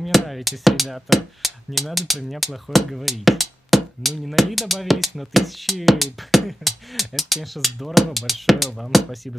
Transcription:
0.14 kick loud
0.14 closed hi-hat medium
0.47 closed hi-hat medium
0.67 kick medium
0.80 closed hi-hat medium
1.12 kick loud
1.12 closed hi-hat medium
1.45 closed hi-hat medium
1.77 closed hi-hat medium
1.97 closed hi-hat medium
2.10 closed hi-hat medium
2.43 closed hi-hat medium
2.75 kick loud
2.75 closed hi-hat medium
3.08 closed hi-hat medium
3.28 kick loud
3.41 closed hi-hat medium
3.73 kick loud
3.73 closed hi-hat medium
4.06 closed hi-hat medium
4.38 kick loud
4.38 closed hi-hat medium
4.58 closed hi-hat medium
4.71 closed hi-hat medium
4.90 kick medium
5.04 closed hi-hat medium
5.36 kick loud
5.36 closed hi-hat medium
5.69 closed hi-hat medium
5.88 kick loud
6.01 closed hi-hat medium
6.34 kick loud
6.34 closed hi-hat medium
6.67 closed hi-hat medium
6.99 closed hi-hat medium
7.19 closed hi-hat medium
7.32 closed hi-hat medium
7.64 closed hi-hat medium
7.97 kick loud
7.97 closed hi-hat medium
8.17 closed hi-hat soft
8.29 closed hi-hat medium
8.49 kick medium
8.62 closed hi-hat medium
8.95 kick loud
8.95 closed hi-hat medium

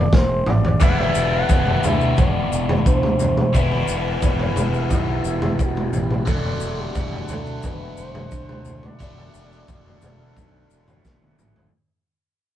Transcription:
0.00 0.15 D5 medium
0.13 0.40 E1 medium
0.13 0.50 C5 loud
0.13 kick loud
0.13 snare medium
0.46 0.75 A1 medium
0.46 0.82 D5 medium
0.46 mid tom medium
0.65 floor tom medium
0.80 1.09 E1 medium
0.80 3.53 E3 medium
0.80 6.23 G3 medium
0.80 3.53 G3 medium
0.80 3.53 B3 medium
0.80 11.69 E4 medium
0.80 3.56 E4 loud
0.80 0.90 E5 loud
0.80 kick loud
0.80 floor tom medium
0.80 maracas medium
0.88 0.99 F#5 medium
0.97 1.33 E5 loud
0.97 floor tom medium
1.15 1.43 E1 medium
1.15 maracas loud
1.33 1.86 F#5 loud
1.49 1.77 E1 medium
1.49 kick loud
1.49 floor tom medium
1.49 maracas medium
1.67 floor tom medium
1.84 2.12 D2 medium
1.84 2.18 E5 loud
1.84 floor tom medium
1.84 mid tom medium
1.84 maracas medium
2.01 maracas soft
2.17 2.46 E1 medium
2.17 2.83 D5 loud
2.17 kick loud
2.17 floor tom medium
2.17 maracas medium
2.51 2.79 E1 medium
2.51 maracas loud
2.69 floor tom medium
2.69 mid tom medium
2.86 3.41 D2 medium
2.86 3.58 C5 loud
2.86 kick loud
2.86 maracas medium
3.03 mid tom medium
3.19 floor tom medium
3.19 maracas medium
3.37 mid tom medium
3.53 3.82 E1 medium
3.53 6.25 E3 medium
3.53 6.25 G3 medium
3.53 6.26 B3 loud
3.53 6.29 E4 loud
3.53 4.23 B4 loud
3.53 kick loud
3.53 floor tom medium
3.53 maracas medium
3.72 floor tom medium
3.88 4.16 E1 medium
3.88 maracas loud
4.22 4.50 E1 medium
4.22 4.87 B4 medium
4.22 kick loud
4.22 floor tom medium
4.22 maracas medium
4.39 floor tom medium
4.56 4.84 E1 medium
4.56 floor tom medium
4.56 mid tom medium
4.56 maracas medium
4.74 maracas soft
4.90 5.19 B1 medium
4.90 5.62 E5 loud
4.90 kick loud
4.90 floor tom medium
4.90 maracas medium
5.24 5.52 E1 medium
5.24 maracas medium
5.42 floor tom medium
5.42 mid tom medium
5.59 5.87 E1 medium
5.59 5.95 F#4 medium
5.59 kick loud
5.59 maracas medium
5.77 mid tom medium
5.93 6.21 A1 medium
5.93 6.28 G4 medium
5.93 floor tom medium
5.93 maracas medium
6.11 mid tom medium
6.26 6.55 E1 medium
6.26 8.97 D3 medium
6.26 8.99 F#3 medium
6.26 9.01 A3 loud
6.26 11.68 D4 medium
6.26 9.02 D4 loud
6.26 6.81 A4 loud
6.26 11.68 F#5 medium
6.26 kick loud
6.26 floor tom medium
6.26 maracas medium
6.45 floor tom medium
6.60 6.88 E1 medium
6.60 maracas medium
6.79 7.33 G4 medium
6.95 7.23 E1 medium
6.95 kick loud
6.95 floor tom medium
6.95 maracas medium
7.13 floor tom medium
7.28 7.57 D2 medium
7.28 7.66 A4 medium
7.28 floor tom medium
7.28 mid tom medium
7.28 maracas medium
7.46 maracas soft
7.63 7.92 E1 medium
7.63 7.97 B4 medium
7.63 kick loud
7.63 floor tom medium
7.63 maracas medium
7.97 8.25 E1 medium
7.97 8.85 C5 loud
7.97 maracas medium
8.15 floor tom medium
8.15 mid tom medium
8.31 8.87 D2 medium
8.31 kick loud
8.31 maracas medium
8.49 mid tom medium
8.65 floor tom medium
8.65 maracas medium
8.83 11.05 D5 loud
8.83 mid tom medium
8.99 9.28 E1 medium
8.99 11.70 D3 medium
8.99 11.70 F#3 loud
8.99 11.71 A3 loud
8.99 11.72 D4 loud
8.99 kick loud
8.99 floor tom medium
8.99 maracas medium
9.18 floor tom medium
9.34 9.62 E1 medium
9.34 maracas loud
9.52 maracas soft
9.68 9.96 E1 medium
9.68 kick loud
9.68 floor tom medium
9.68 maracas medium
9.86 floor tom medium
10.02 10.30 E1 medium
10.02 floor tom medium
10.02 mid tom medium
10.02 maracas medium
10.36 10.64 B1 medium
10.36 kick loud
10.36 floor tom medium
10.36 maracas medium
10.71 10.99 E1 medium
10.71 maracas medium
10.88 floor tom medium
10.88 maracas soft
11.05 11.32 E1 medium
11.05 kick loud
11.05 snare medium
11.05 maracas medium
11.22 high tom medium
11.39 11.67 A1 medium
11.39 mid tom medium
11.39 maracas medium
11.56 floor tom medium

